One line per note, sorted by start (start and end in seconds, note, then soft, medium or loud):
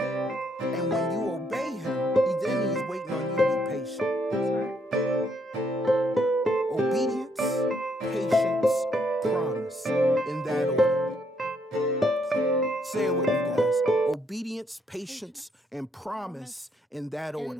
0.00 0.27 C3 medium
0.00 0.29 G3 medium
0.00 0.29 C4 medium
0.00 0.30 E4 medium
0.00 0.30 G4 medium
0.00 0.28 D5 medium
0.28 0.53 C3 soft
0.28 0.55 G3 medium
0.28 0.59 C5 medium
0.59 1.19 C3 medium
0.59 1.21 G3 medium
0.59 1.84 C4 medium
0.59 1.84 E4 medium
0.59 1.22 G4 medium
0.91 1.34 A4 medium
0.91 1.20 E5 medium
1.20 1.45 C3 medium
1.20 1.47 G3 medium
1.51 1.76 C3 soft
1.51 1.78 G3 medium
1.51 1.67 C5 medium
1.83 2.13 C3 medium
1.83 2.14 G3 medium
1.83 2.14 C4 medium
1.83 2.15 E4 medium
1.83 2.15 G4 medium
2.14 2.39 C3 soft
2.14 2.40 G3 soft
2.14 2.44 C5 medium
2.45 2.75 C3 medium
2.45 2.76 G3 medium
2.45 2.76 C4 medium
2.45 2.77 E4 medium
2.45 2.77 G4 medium
2.45 2.74 D5 medium
2.76 3.00 C3 soft
2.76 3.02 G3 medium
2.76 3.05 C5 medium
3.08 3.68 C3 medium
3.08 3.69 G3 medium
3.08 4.31 C4 medium
3.08 4.31 E4 medium
3.08 3.70 G4 medium
3.38 3.67 C5 medium
3.38 3.96 C5 loud
3.69 3.93 C3 medium
3.69 3.95 G3 medium
4.00 4.24 C3 soft
4.00 4.25 G3 soft
4.00 4.32 A4 medium
4.00 4.43 D5 medium
4.30 4.60 C3 medium
4.30 4.61 G3 medium
4.30 4.61 C4 medium
4.30 4.62 E4 medium
4.30 4.62 G4 medium
4.30 4.74 G4 medium
4.61 4.85 C3 soft
4.61 4.87 G3 soft
4.91 5.21 C3 medium
4.91 5.23 A3 medium
4.91 5.23 C4 medium
4.91 5.23 E4 medium
4.91 5.23 A4 medium
4.91 5.23 D5 medium
5.22 5.47 C3 soft
5.22 5.49 A3 medium
5.22 5.52 C5 medium
5.53 6.13 C3 medium
5.53 6.17 A3 medium
5.53 6.15 C4 medium
5.53 6.16 E4 medium
5.53 6.78 A4 medium
5.85 6.28 A4 medium
5.85 6.16 C5 medium
6.14 6.39 C3 medium
6.14 6.41 A3 medium
6.14 6.46 B4 medium
6.45 6.70 C3 soft
6.45 6.72 A3 soft
6.45 6.78 A4 medium
6.45 6.61 C5 medium
6.76 7.05 C3 medium
6.76 7.08 A3 medium
6.76 7.08 C4 medium
6.76 7.08 E4 medium
6.76 7.21 G4 medium
6.76 7.08 A4 medium
7.07 7.32 C3 soft
7.07 7.34 A3 soft
7.38 7.67 C3 medium
7.38 7.70 A3 medium
7.38 7.70 C4 medium
7.38 7.70 E4 medium
7.38 7.70 A4 loud
7.38 7.68 D5 medium
7.69 7.94 C3 soft
7.69 7.95 A3 medium
7.69 7.99 C5 medium
8.00 8.60 C3 medium
8.00 8.63 A3 medium
8.00 8.62 C4 medium
8.00 8.62 E4 medium
8.00 9.25 A4 medium
8.32 8.61 C5 medium
8.32 8.60 E5 medium
8.61 8.86 C3 medium
8.61 8.88 A3 medium
8.61 8.93 C5 medium
8.92 9.17 C3 soft
8.92 9.18 A3 soft
8.92 9.25 B4 medium
8.92 9.36 D5 medium
9.22 9.52 C3 medium
9.22 9.54 A3 medium
9.22 9.54 C4 medium
9.22 9.55 E4 medium
9.22 9.67 A4 medium
9.22 9.55 A4 medium
9.54 9.79 C3 soft
9.54 9.80 A3 medium
9.85 10.14 C3 medium
9.85 10.16 F3 medium
9.85 10.16 C4 medium
9.85 10.16 D4 medium
9.85 10.17 A4 medium
9.85 10.15 D5 medium
10.17 10.42 F3 medium
10.17 10.46 C5 medium
10.47 11.07 C3 medium
10.47 11.09 F3 medium
10.47 11.09 C4 medium
10.47 11.11 D4 medium
10.47 11.73 A4 loud
10.78 11.22 A4 medium
10.78 11.07 C5 medium
11.08 11.33 C3 medium
11.08 11.34 F3 medium
11.40 11.64 C3 soft
11.40 11.66 F3 medium
11.40 11.54 C5 medium
11.71 12.01 C3 medium
11.71 12.02 F3 medium
11.71 12.02 C4 medium
11.71 12.02 D4 medium
11.71 12.02 A4 medium
12.02 12.26 C3 soft
12.02 12.27 F3 soft
12.02 12.30 D5 medium
12.32 12.62 C3 medium
12.32 12.63 F3 medium
12.32 12.63 C4 medium
12.32 12.64 D4 medium
12.32 12.64 A4 medium
12.32 12.61 D5 medium
12.63 12.87 C3 soft
12.63 12.88 F3 medium
12.63 12.92 C5 medium
12.94 13.54 C3 medium
12.94 13.55 F3 medium
12.94 13.55 C4 medium
12.94 13.58 D4 medium
12.94 14.14 A4 medium
13.24 13.53 C5 medium
13.24 13.54 D5 medium
13.55 13.80 C3 medium
13.55 13.81 F3 medium
13.55 13.85 B4 medium
13.86 14.10 C3 soft
13.86 14.12 F3 soft
13.86 14.14 A4 medium
13.86 14.14 D5 medium